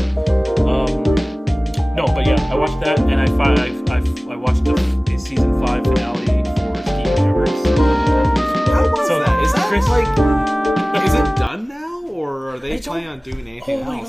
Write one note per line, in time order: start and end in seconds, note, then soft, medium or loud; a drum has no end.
0.00 0.21 C2 medium
0.00 0.52 A#3 medium
0.00 0.53 D4 medium
0.00 0.53 D#4 medium
0.00 0.29 G4 medium
0.16 0.27 A#4 soft
0.16 0.27 D#5 medium
0.26 0.42 C2 medium
0.26 0.45 G4 medium
0.26 0.45 C5 medium
0.26 kick medium
0.26 closed hi-hat medium
0.45 0.58 F4 medium
0.45 0.74 A#4 medium
0.45 closed hi-hat medium
0.56 0.97 F1 loud
0.56 2.93 A3 medium
0.56 2.93 D4 medium
0.56 2.94 D#4 medium
0.56 0.66 F4 medium
0.56 kick loud
0.56 closed hi-hat medium
0.66 2.98 G4 medium
0.87 closed hi-hat medium
1.05 1.15 F1 medium
1.05 1.15 D#4 medium
1.05 1.15 G4 medium
1.05 1.15 A4 medium
1.05 1.15 D5 medium
1.05 kick medium
1.05 closed hi-hat soft
1.17 snare loud
1.17 closed hi-hat medium
1.47 1.72 A1 medium
1.47 1.75 F5 medium
1.47 kick medium
1.47 closed hi-hat medium
1.66 closed hi-hat soft
1.77 1.95 G5 medium
1.77 kick medium
1.77 closed hi-hat medium
1.96 2.07 D#5 medium
2.07 2.32 A1 medium
2.07 2.36 G5 medium
2.07 kick medium
2.07 closed hi-hat medium
2.25 2.35 D#4 medium
2.25 2.35 G4 medium
2.25 2.35 A4 medium
2.25 2.35 D5 medium
2.25 kick medium
2.25 closed hi-hat medium
2.37 2.61 F1 loud
2.37 2.55 A5 medium
2.37 snare loud
2.37 closed hi-hat medium
2.54 2.65 D#4 medium
2.54 2.65 G4 medium
2.54 2.65 A4 medium
2.54 2.65 D5 medium
2.54 2.95 C6 medium
2.67 2.82 F1 medium
2.67 closed hi-hat medium
2.85 2.95 D#4 medium
2.85 2.95 G4 medium
2.85 2.95 A4 medium
2.85 2.95 D5 medium
2.85 closed hi-hat medium
2.97 3.37 D2 loud
2.97 5.33 A3 medium
2.97 5.33 C4 medium
2.97 5.34 D4 medium
2.97 5.34 F4 medium
2.97 kick loud
2.97 closed hi-hat medium
3.27 kick loud
3.27 closed hi-hat medium
3.45 3.55 C2 medium
3.45 3.55 D4 medium
3.45 3.55 F4 medium
3.45 3.55 A4 medium
3.45 3.55 C5 medium
3.45 kick medium
3.45 closed hi-hat soft
3.57 snare loud
3.57 closed hi-hat medium
3.87 4.11 D2 medium
3.87 kick medium
3.87 closed hi-hat medium
4.05 closed hi-hat medium
4.17 closed hi-hat medium
4.47 4.71 D2 medium
4.47 kick medium
4.47 closed hi-hat medium
4.65 4.75 D4 medium
4.65 4.75 F4 medium
4.65 4.75 A4 medium
4.65 4.75 C5 medium
4.65 closed hi-hat medium
4.77 5.02 C2 loud
4.77 snare loud
4.77 closed hi-hat medium
5.07 5.22 C2 medium
5.07 kick medium
5.07 closed hi-hat medium
5.25 closed hi-hat medium
5.36 5.77 G1 loud
5.36 6.84 A3 medium
5.36 6.84 C4 medium
5.36 6.85 D4 medium
5.36 6.85 F4 medium
5.36 kick loud
5.36 closed hi-hat medium
5.67 closed hi-hat medium
5.85 5.95 F1 medium
5.85 5.95 F4 medium
5.85 5.95 G4 medium
5.85 5.95 A4 medium
5.85 5.95 C5 medium
5.85 kick medium
5.85 closed hi-hat soft
5.96 snare loud
5.96 closed hi-hat medium
6.15 snare medium
6.27 6.51 C2 medium
6.27 6.45 D#5 medium
6.27 kick medium
6.27 closed hi-hat medium
6.45 6.56 F5 medium
6.45 closed hi-hat soft
6.57 6.72 C2 loud
6.57 6.85 F5 medium
6.57 kick medium
6.57 snare soft
6.57 closed hi-hat medium
6.75 snare soft
6.86 7.02 G1 medium
6.86 7.05 A4 medium
6.86 7.04 D5 medium
6.86 7.15 G5 medium
6.86 snare medium
6.86 closed hi-hat medium
7.04 7.15 G1 medium
7.04 7.15 F4 medium
7.04 7.15 G4 medium
7.04 7.17 G4 medium
7.04 7.15 A4 medium
7.04 7.15 C5 medium
7.04 7.17 C5 medium
7.04 snare medium
7.04 closed hi-hat medium
7.16 7.32 G2 loud
7.16 7.35 D4 medium
7.16 7.35 A4 medium
7.16 7.45 A5 medium
7.16 closed hi-hat medium
7.34 7.45 G1 loud
7.34 7.47 D4 medium
7.34 7.44 F4 medium
7.34 7.45 G4 medium
7.34 7.47 G4 medium
7.34 7.45 A4 medium
7.34 7.45 C5 medium
7.46 7.65 C4 medium
7.46 7.65 F4 medium
7.46 7.75 C6 medium
7.46 snare medium
7.46 closed hi-hat medium
7.64 7.74 C#2 medium
7.64 7.94 A3 medium
7.64 7.94 D4 medium
7.64 7.75 F4 medium
7.64 7.75 G4 medium
7.64 7.75 A4 medium
7.64 7.75 C5 medium
7.64 snare medium
7.64 closed hi-hat medium
7.76 8.01 C2 loud
7.76 10.13 A#3 medium
7.76 10.13 C4 medium
7.76 7.92 D4 medium
7.76 7.92 D#4 medium
7.76 10.13 D#4 medium
7.76 10.14 G4 medium
7.76 7.92 A#4 medium
7.76 8.34 A#4 loud
7.76 7.92 C5 loud
7.76 kick loud
7.76 closed hi-hat medium
7.76 crash loud
8.06 8.22 D4 medium
8.06 8.22 D#4 medium
8.06 8.22 A#4 medium
8.06 8.22 C5 medium
8.06 kick loud
8.06 closed hi-hat medium
8.25 8.30 D#2 soft
8.25 kick medium
8.25 closed hi-hat medium
8.36 8.93 D#5 loud
8.36 snare loud
8.36 closed hi-hat medium
8.55 snare medium
8.66 8.91 D#2 medium
8.66 8.82 D4 medium
8.66 8.82 D#4 medium
8.66 8.82 A#4 medium
8.66 8.82 C5 medium
8.66 kick loud
8.66 closed hi-hat medium
8.85 closed hi-hat soft
8.96 9.30 D5 loud
8.96 closed hi-hat medium
9.26 9.51 A#1 loud
9.26 9.54 C5 loud
9.26 kick medium
9.26 closed hi-hat medium
9.45 closed hi-hat medium
9.53 9.62 D5 medium
9.53 snare loud
9.53 closed hi-hat medium
9.61 9.74 C5 medium
9.72 9.85 C2 loud
9.72 9.83 A#4 medium
9.81 9.90 C5 medium
9.86 10.02 G1 medium
9.86 10.20 A4 medium
9.86 kick medium
9.86 open hi-hat medium
10.05 10.15 F#1 medium
10.05 closed hi-hat medium
10.16 10.41 F1 loud
10.16 11.47 A3 medium
10.16 10.32 D4 medium
10.16 11.47 D4 medium
10.16 10.32 D#4 medium
10.16 11.47 D#4 medium
10.16 10.32 G4 medium
10.16 11.47 G4 loud
10.16 11.47 G4 medium
10.16 10.32 A4 loud
10.16 kick loud
10.16 closed hi-hat medium
10.47 closed hi-hat medium
10.64 10.70 G1 soft
10.64 10.75 D4 medium
10.64 10.75 D#4 medium
10.64 10.75 G4 medium
10.64 10.75 A4 medium
10.64 closed hi-hat soft
10.76 snare loud
10.76 closed hi-hat medium
10.95 snare medium
11.06 11.32 G1 medium
11.06 11.22 D4 medium
11.06 11.22 D#4 medium
11.06 11.22 G4 medium
11.06 11.22 A4 medium
11.06 kick medium
11.06 closed hi-hat medium
11.25 closed hi-hat medium
11.37 kick medium
11.37 closed hi-hat medium